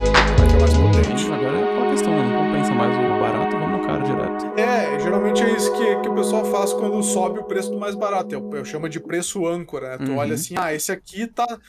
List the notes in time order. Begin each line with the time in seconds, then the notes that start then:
Already playing: G#1 G#3 G#4 B4
0.06 closed hi-hat
0.16 clap, closed hi-hat
0.27 closed hi-hat
0.38 D#2, kick, closed hi-hat
0.49 closed hi-hat
0.60 closed hi-hat
0.67 closed hi-hat
0.74 closed hi-hat
0.81 G#2
0.93 D#2, closed hi-hat
1.03 D#4 F#4, closed hi-hat
4.54 G#3 F#4 B4